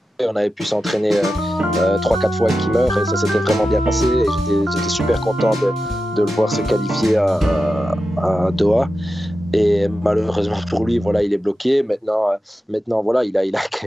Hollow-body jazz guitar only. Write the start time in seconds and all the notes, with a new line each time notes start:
1.59 D#3 A3 D4
2.49 D#3 A3 C4
3.49 A#3 E4 A4
3.86 A#3 E4 A4
4.99 D#3 A3 D4
5.38 D#3 A3 D4
6.52 D#3 A3 D4
6.89 D#3 A3 D4
7.41 D#3 A3 D4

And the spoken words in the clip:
On avait pu s'entraîner euh, trois, quatre fois avec Kimmer et ça s'était vraiment bien passé. J'étais, super content de, le voir se qualifier à Doha. Et malheureusement pour lui, voilà, il est bloqué. Maintenant, maintenant voilà, il a, il a,